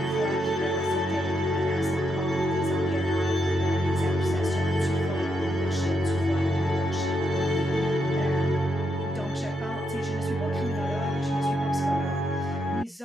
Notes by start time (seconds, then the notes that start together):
Already playing: F#2 C#3 E4 F#4 A4
8.60 F#2 C#3 G#5